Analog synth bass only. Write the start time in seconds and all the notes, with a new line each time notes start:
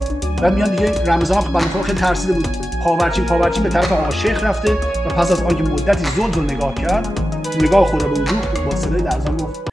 Already playing: B1
0.22 D2
0.50 B1
0.93 B1
1.77 F#1
2.32 F#1
2.60 F#1
2.72 A#1
3.15 A#1
4.11 F2
4.27 A#1
4.67 C#2
4.94 A#1
5.38 A#1
6.21 F1
6.77 A#1
6.89 F1
7.17 G#1
7.60 G#1
8.55 D#2
8.71 G#1
9.11 B1
9.39 G#1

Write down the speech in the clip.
بعد میان دیگه رمضان بنده خدا خیلی ترسیده بود. پاورچین پاورچین به طرف آقا شیخ رفته و پس از آنکه مدتی زل زل نگاه کرد نگاه خود را به او با صدای لرزان گفت